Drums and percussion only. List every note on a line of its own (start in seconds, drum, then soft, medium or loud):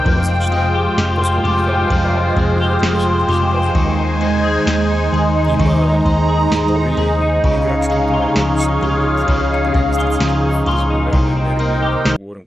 0.06 kick loud
0.06 ride medium
0.52 ride soft
0.98 snare loud
0.98 ride medium
0.98 tambourine medium
1.45 ride soft
1.90 kick loud
1.90 ride medium
2.36 kick medium
2.36 ride soft
2.83 snare loud
2.83 ride medium
2.83 tambourine medium
3.29 ride soft
3.75 kick loud
3.75 ride medium
4.21 ride medium
4.67 snare loud
4.67 ride medium
4.67 tambourine medium
5.14 ride soft
5.59 kick loud
5.59 ride medium
6.05 kick medium
6.05 ride soft
6.52 snare loud
6.52 ride medium
6.52 tambourine medium
6.97 ride soft
7.44 kick loud
7.44 ride medium
7.90 ride medium
8.36 snare loud
8.36 ride medium
8.36 tambourine medium
8.83 ride soft
9.28 kick loud
9.28 ride medium
9.74 kick medium
9.74 ride soft
10.20 snare loud
10.20 ride medium
10.20 tambourine medium
10.66 ride soft
11.13 kick loud
11.13 ride medium
11.59 ride medium
12.05 snare loud
12.05 ride medium
12.05 tambourine medium